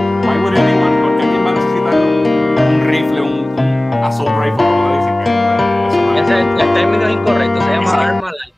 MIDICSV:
0, 0, Header, 1, 2, 480
1, 0, Start_track
1, 0, Key_signature, -2, "minor"
1, 0, Tempo, 671892
1, 397, Time_signature, 12, 3, 24, 8
1, 5862, End_track
2, 0, Start_track
2, 0, Title_t, "Steel-string acoustic guitar"
2, 0, Program_c, 0, 25
2, 0, Note_on_c, 0, 43, 71
2, 0, Note_on_c, 0, 55, 65
2, 0, Note_on_c, 0, 58, 58
2, 0, Note_on_c, 0, 65, 53
2, 160, Note_off_c, 0, 58, 0
2, 163, Note_on_c, 0, 58, 51
2, 378, Note_off_c, 0, 65, 0
2, 393, Note_off_c, 0, 55, 0
2, 394, Note_off_c, 0, 43, 0
2, 396, Note_on_c, 0, 55, 57
2, 400, Note_on_c, 0, 48, 72
2, 401, Note_off_c, 0, 58, 0
2, 404, Note_on_c, 0, 58, 62
2, 412, Note_on_c, 0, 70, 70
2, 417, Note_on_c, 0, 63, 61
2, 869, Note_off_c, 0, 58, 0
2, 871, Note_on_c, 0, 58, 61
2, 1110, Note_off_c, 0, 55, 0
2, 1113, Note_on_c, 0, 55, 66
2, 1361, Note_off_c, 0, 63, 0
2, 1370, Note_on_c, 0, 63, 61
2, 1604, Note_off_c, 0, 58, 0
2, 1606, Note_on_c, 0, 58, 58
2, 1824, Note_off_c, 0, 48, 0
2, 1833, Note_on_c, 0, 48, 74
2, 1835, Note_off_c, 0, 63, 0
2, 1843, Note_on_c, 0, 63, 64
2, 2544, Note_off_c, 0, 48, 0
2, 2553, Note_on_c, 0, 48, 67
2, 2574, Note_off_c, 0, 58, 0
2, 2795, Note_off_c, 0, 48, 0
2, 2799, Note_on_c, 0, 46, 59
2, 3038, Note_off_c, 0, 46, 0
2, 3044, Note_on_c, 0, 45, 65
2, 3250, Note_off_c, 0, 63, 0
2, 3255, Note_off_c, 0, 70, 0
2, 3274, Note_off_c, 0, 45, 0
2, 3277, Note_on_c, 0, 43, 76
2, 3281, Note_on_c, 0, 65, 55
2, 3300, Note_off_c, 0, 55, 0
2, 3755, Note_on_c, 0, 58, 70
2, 3991, Note_on_c, 0, 55, 69
2, 4232, Note_off_c, 0, 65, 0
2, 4235, Note_on_c, 0, 65, 62
2, 4479, Note_off_c, 0, 58, 0
2, 4482, Note_on_c, 0, 58, 56
2, 4709, Note_off_c, 0, 43, 0
2, 4712, Note_on_c, 0, 43, 73
2, 4718, Note_off_c, 0, 65, 0
2, 4721, Note_on_c, 0, 65, 61
2, 5190, Note_off_c, 0, 58, 0
2, 5193, Note_on_c, 0, 58, 56
2, 5427, Note_off_c, 0, 55, 0
2, 5430, Note_on_c, 0, 55, 67
2, 5654, Note_off_c, 0, 65, 0
2, 5663, Note_on_c, 0, 65, 58
2, 5862, Note_off_c, 0, 43, 0
2, 5862, Note_off_c, 0, 55, 0
2, 5862, Note_off_c, 0, 58, 0
2, 5862, Note_off_c, 0, 65, 0
2, 5862, End_track
0, 0, End_of_file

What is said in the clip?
why would anyone, ¿por qué alguien va a necesitar un, un, un rifle, un, un assault rifle, como le dicen? Que no eso no es. Ese, el, el término es incorrecto. Se llama. Arma Light.